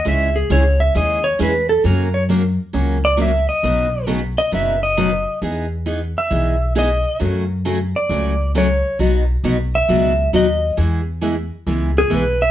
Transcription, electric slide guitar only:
X:1
M:4/4
L:1/8
Q:"Swing" 1/4=134
K:E
V:1 name="Electric slide guitar"
e G c e d c B A | ^A c z3 =d e ^d- | d2 z d e d3 | z3 e3 d2 |
z3 =d3 c2 | z3 e3 d2 | z4 z G B e |]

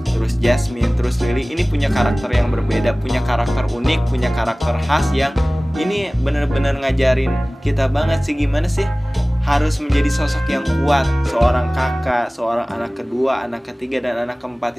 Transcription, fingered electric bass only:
X:1
M:4/4
L:1/16
Q:"Swing 16ths" 1/4=79
K:Bbm
V:1 name="Fingered electric bass" clef=bass
B,,,2 A,,, z B,,,3 z A,,,2 G,,, z A,,,4 | B,,,2 A,,, z B,,,3 z E,,2 D,, z E,,2 z2 | B,,,2 A,,, z B,,,3 z A,,,2 G,,, z A,,,4 | B,,,2 A,,, z B,,,3 z E,,2 D,, z E,,4 |]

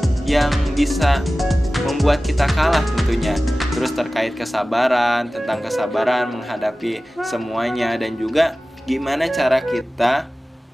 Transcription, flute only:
X:1
M:4/4
L:1/16
Q:"Swing 16ths" 1/4=122
K:C#m
V:1 name="Flute"
z8 z3 c z2 B z | G z4 G3 z8 | z8 z3 c z2 B z | G F F z6 z F z3 F F |
z8 z3 c z2 B z |]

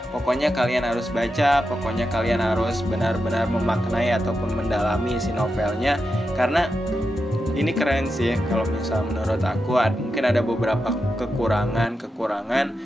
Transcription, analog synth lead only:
X:1
M:4/4
L:1/16
Q:1/4=101
K:Gblyd
V:1 name="Analog synth lead"
d4 d4 e4 e2 f2 | g4 z2 f2 e2 d2 e4 | f4 g3 f e2 d2 d4 | c4 c4 B4 z4 |
[K:G#m] B2 c6 d4 B4 |]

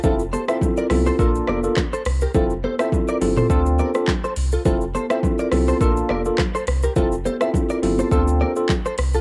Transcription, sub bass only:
X:1
M:4/4
L:1/16
Q:"Swing 16ths" 1/4=104
K:F
V:1 name="Sub bass" clef=bass
F,,,3 z3 C,,2 B,,,2 F,,,2 z2 C,,2 | F,,,3 z3 G,,,2 D,,3 z3 C,,2 | F,,,3 z3 C,,2 B,,,2 F,,,2 z2 C,,2 | F,,,3 z3 G,,,2 D,,3 z3 C,,2 |]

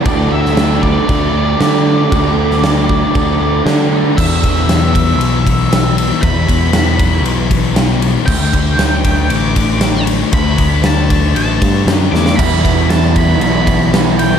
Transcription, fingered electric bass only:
X:1
M:4/4
L:1/8
Q:1/4=117
K:Em
V:1 name="Fingered electric bass" clef=bass
D,,4 D,,2 D,2 | D,,4 D,,2 D,2 | E,,4 B,,,4 | E,,4 B,,,4 |
D,,4 A,,,4 | D,,4 A,,, G,, F,, E,, | E,,4 B,,,4 |]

